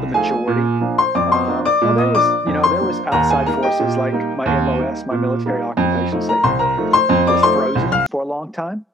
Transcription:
0.14 F3 A3 D#4 G#4 F5 G#5
0.47 A#2
0.80 F3 A#3 D4
0.98 C5 C6
1.15 F2 D5 D6
1.32 C5 C6
1.48 F3 A#3 D4
1.65 D5 D6
1.82 A#2
1.98 D#5 D#6
2.14 F3 A#3 D4 D5 D6
2.47 F2
2.63 C5 C6
2.80 F3 A#3 D4
3.12 D#2 A#4 A#5
3.30 G#4 G#5
3.46 G3 A#3 D#4 A#4 A#5
3.63 G4 D#5 G5
3.80 A#2
4.12 G3 A#3 D#4
4.46 D#2
4.79 G3 A#3 D#4
5.11 A#2
5.46 G3 A#3 D#4
5.77 F2
6.12 F3 A3 D#4
6.29 A#4 A#5
6.44 C2 C5 C6
6.59 A#4 A#5
6.77 F3 A3 D#4
6.93 C5 C6
7.09 F2
7.27 D5 D6
7.43 F3 A3 D#4 C5 C6
7.75 C2
7.92 F5 F6

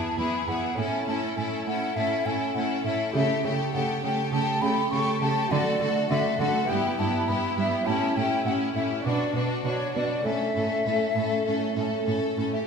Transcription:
Already playing: E2 G#3 B3 E4 G#4 A5
0.18 E2 B3 E4 G#4 B5
0.48 E2 B3 E4 G#4 F#5
0.73 A3 C#4 E4
0.78 A2 C#4 E4 A4 G#5
1.07 A2 C#4 E4 A4 A5
1.37 A2 C#4 E4 A4 G#5
1.67 A2 C#4 E4 A4 F#5
1.96 A2 C#4 E4 A4 E5
2.26 A2 C#4 E4 A4 G#5
2.55 A2 C#4 E4 A4 F#5
2.84 A2 C#4 E4 A4 E5
3.10 A3 E4 G4
3.15 C#3 G4 A4 E5
3.43 C#3 A3 G4 A4
3.74 C#3 A3 G4 A4 F#5
4.03 C#3 A3 G4 A4 G5
4.32 C#3 A3 G4 A4 A5
4.62 C#3 A3 G4 A4 B5
4.91 C#3 A3 G4 A4 C#6
5.21 C#3 A3 G4 A4 A5
5.47 A3 F#4
5.51 D3 A3 F#4 A4 D5
5.80 D3 A3 F#4 A4
6.10 D3 A3 F#4 A4 E5
6.39 D3 A3 F#4 A4 F#5
6.64 B3 E4 G4
6.69 G2 B3 E4 G4 G5
6.98 G2 B3 E4 G4 A5
7.27 G2 B3 E4 G4 B5
7.56 G2 B3 E4 G4 E5
7.83 A2 C#4 E4 G4 A5
7.87 A2 E4
8.16 A2 C#4 E4 G4 G5
8.45 A2 C#4 E4 G4 F#5
8.75 A2 C#4 E4 G4 E5
9.01 D4 F#4
9.05 B2 D4 F#4 D5
9.34 B2 D4 F#4 B4
9.64 B2 D4 F#4 C#5
9.94 B2 D4 F#4 D5
10.21 A2 A3 C#4 A4
10.25 A2 E5
10.54 A2 A3 C#4 A4
10.84 A2 A3 C#4 A4
11.15 A2 A3 C#4 A4
11.45 A2 A3 C#4 A4
11.76 A2 A3 C#4 A4
12.06 A2 A3 C#4 A4
12.35 A2 A3 C#4 A4
12.53 G4 E5

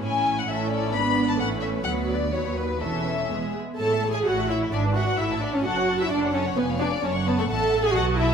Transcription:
0.03 A1 A2 C#4 E4 G#5
0.38 F#5
0.48 A1 A2 C#4 E4 A4 E5
0.71 D5
0.93 G#1 G#2 B3 D4 B4 B5
1.29 A5
1.39 A1 A2 A3 C#4 F#5
1.61 E5
1.84 D2 F#3 B3 B4 F#5
2.08 D5
2.32 D#2 F#3 B3 B4 C#5
2.56 B4
2.81 E1 E2 E3 C#4 A4 E5
3.30 E1 E2 G#3 B3 G#4
3.78 A1 A2 E4 A4 C#5 A5
3.92 A4 E5
4.03 E4 C#5
4.13 G#4 A4 E5 G#5
4.25 A1 A2 E4 F#4 C#5 F#5
4.38 A4 E5
4.50 E4 C#5 E5
4.63 A4 E5
4.73 G#1 G#2 D4 G#4 D5 E5
4.84 B4 D5
4.96 F#4 G#4 E5 F#5
5.07 B4 D5
5.18 A1 A2 E4 A4 E5
5.31 C#5 A5
5.42 D4 A4 D5 E5
5.53 C#4 C#5 A5
5.64 F#1 F#2 F#4 A4 F#5 A5
5.77 C#5 F#5
5.89 A4 A5
6.00 E4 C#5 E5 F#5
6.11 F#1 F#2 D4 A4 D5 A5
6.24 C#5 F#5
6.33 C#4 A4 C#5 A5
6.46 C#5 F#5
6.57 F1 F2 B3 B4 G#5
6.70 C#5 F5
6.80 D4 B4 D5 G#5
6.91 C#5 F5
7.03 F#1 F#2 C#4 C#5 A5
7.14 F#5 C#6
7.26 B3 B4 C#5 A5
7.38 A3 A4 F#5 C#6
7.49 A1 A2 A4 E5 F#5 A5
7.84 G#4 G#5
7.94 B1 B2 F#4 D#5 F#5 A5
8.17 E4 E5

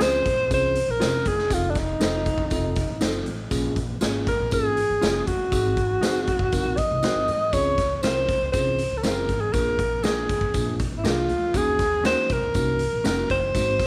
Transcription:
Already playing: C#2
0.00 C4 C#4 F4 G#4 C5, snare, closed hi-hat, tambourine
0.25 A#1, kick, closed hi-hat
0.50 C2 C4 C#4 F4 G#4 C5, kick, closed hi-hat, tambourine
0.75 closed hi-hat
0.88 A#1 A#4
0.99 F1 C4 C#4 F4 G#4 A#4 C5, snare, closed hi-hat, tambourine
1.25 F#1 G#4, kick, closed hi-hat
1.39 snare
1.50 F1 C4 D#4 F4 A4, kick, closed hi-hat, tambourine
1.70 D4
1.75 D#4, kick, snare, closed hi-hat
2.00 F1 C4 D#4 F4 A4 C5, snare, closed hi-hat, tambourine
2.26 kick, closed hi-hat
2.38 F#1, kick
2.50 F1 C4 D#4 F4 A4, kick, closed hi-hat, tambourine
2.76 kick, closed hi-hat
2.89 A1
3.01 F#1 C4 D#4 F4 A4 C5, snare, closed hi-hat, tambourine
3.26 A1, closed hi-hat
3.51 A#1 A#3 C#4 F4 G#4, kick, closed hi-hat, tambourine
3.76 kick, closed hi-hat
4.01 G#1 A#3 C#4 F4 G#4 C#5, snare, closed hi-hat, tambourine
4.27 A#4, kick, closed hi-hat
4.40 A#1
4.51 G#1 A#3 C#4 F4 G#4, kick, closed hi-hat, tambourine
4.77 closed hi-hat
4.90 G#1
5.01 F1 A#3 C#4 F4 G#4 C#5, snare, closed hi-hat, tambourine
5.22 G#4
5.26 F#1 F#4, kick, closed hi-hat
5.52 G#1 C4 D#4 F#4 G#4, kick, closed hi-hat, tambourine
5.77 kick, closed hi-hat
6.01 F#1 C4 D#4 F#4 G#4 C5, snare, closed hi-hat, tambourine
6.27 kick, closed hi-hat
6.39 G#1, kick
6.52 F#1 C4 D#4 F#4 A#4, kick, closed hi-hat, tambourine
6.65 A#1
6.77 D#5, kick, closed hi-hat
6.91 C2
7.03 C4 D#4 F#4 A#4 C5, muted upright bass stroke, snare, closed hi-hat, tambourine
7.16 G#1
7.28 G#2, closed hi-hat
7.53 C#2 C4 C#4 F4 G#4 C#5, kick, closed hi-hat, tambourine
7.78 kick, snare, closed hi-hat
7.97 C#5
8.02 C2 C4 C#4 F4 A#4 C5, snare, closed hi-hat, tambourine
8.28 kick, closed hi-hat
8.41 C#2
8.52 C2 C4 C#4 F4 G#4 C5, kick, closed hi-hat, tambourine
8.78 closed hi-hat
8.91 C#2
8.97 A4
9.02 F#1 C4 C#4 F4 G#4 A#4 C5, snare, closed hi-hat, tambourine
9.29 G#1, kick, closed hi-hat
9.41 G#4
9.53 A#1 A#3 D4 F4 G#4 A#4, kick, closed hi-hat, tambourine
9.79 kick, closed hi-hat
10.04 A#3 D4 F4 G#4 A#4, snare, closed hi-hat, tambourine
10.29 G#1, kick, closed hi-hat
10.41 kick
10.54 A#1 A#3 D4 F4 G#4, kick, closed hi-hat, tambourine
10.79 kick, closed hi-hat
10.92 G#1
10.98 E4
11.04 C2 A#3 D4 F4 G#4 A#4, snare, closed hi-hat, tambourine
11.29 D2, closed hi-hat
11.54 D#2 A#3 C#4 D#4 F#4 G#4, kick, closed hi-hat, tambourine
11.79 kick, snare, closed hi-hat
12.04 A#3 C#4 D#4 F#4 A#4 C5, snare, closed hi-hat, tambourine
12.29 C2 A#4, kick, closed hi-hat
12.43 C#2
12.54 C2 A#3 C#4 D#4 F#4, kick, closed hi-hat, tambourine
12.79 closed hi-hat
12.93 A#1
13.04 F1 A#3 C#4 D#4 F#4 A#4, snare, closed hi-hat, tambourine
13.30 F#1 C5, kick, closed hi-hat
13.55 G#1 G#3 C4 D#4 F#4, kick, closed hi-hat, tambourine
13.80 kick, snare, closed hi-hat

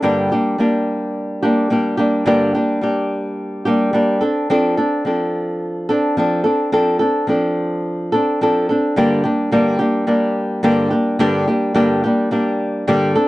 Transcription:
0.02 G2 D3 G3 A#3 D4 G4
0.32 G3 A#3 D4 G4
0.58 G3 A#3 D4 G4
1.43 G3 A#3 D4 G4
1.70 G3 A#3 D4 G4
1.97 G3 A#3 D4 G4
2.26 G2 D3 G3 A#3 D4 G4
2.55 G3 A#3 D4 G4
2.81 G3 A#3 D4 G4
3.65 G3 A#3 D4 G4
3.93 G3 A#3 D4 G4
4.21 C4 D4 A4
4.50 F3 C4 D4 A4
4.77 C4 D4 A4
5.05 F3 C4 D4 A4
5.89 C4 D4 A4
6.17 F3 C4 D4 A4
6.44 C4 D4 A4
6.72 F3 C4 D4 A4
6.99 C4 D4 A4
7.27 F3 C4 D4 A4
8.12 C4 D4 A4
8.41 F3 C4 D4 A4
8.69 C4 D4 A4
8.96 G2 D3 G3 A#3 D4 G4
9.24 G3 A#3 D4 G4
9.52 G2 D3 G3 A#3 D4 G4
9.79 G3 A#3 D4 G4
10.07 G3 A#3 D4 G4
10.63 G2 D3 G3 A#3 D4 G4
10.91 G3 A#3 D4 G4
11.19 G2 D3 G3 A#3 D4 G4
11.48 G3 A#3 D4 G4
11.74 G2 D3 G3 A#3 D4 G4
12.04 G3 A#3 D4 G4
12.31 G3 A#3 D4 G4
12.87 G2 D3 G3 A#3 D4 G4
13.15 C4 D4 A4

